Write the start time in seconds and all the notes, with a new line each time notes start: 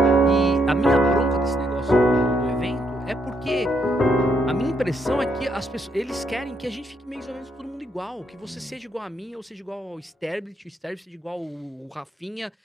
Already playing: C#2 C#3 C#4 F#4 A#4 C#5
0.84 C#2 C#3 C#4 F4 G#4 B4
1.88 B1 B2 D4 F#4 G#4 B4
1.95 D#4
3.48 F#4 D#5
3.65 D#4 B4
3.83 B3 G#4
3.99 C2 C3 D#4 F#4 G#4 C5
5.05 C#2 C#3 D#4 F#4 B4 C5
5.13 C#5
6.09 C#2 C#3 C#4 F#4 A#4 C#5
7.14 C#2 C#3 D#4 G#4 B4 C#5
7.21 F4
8.19 F#1 F#2 F4 F#4 A#4 C#5
9.79 A#4 F#5
9.96 G#4 F5
10.13 F4 C#5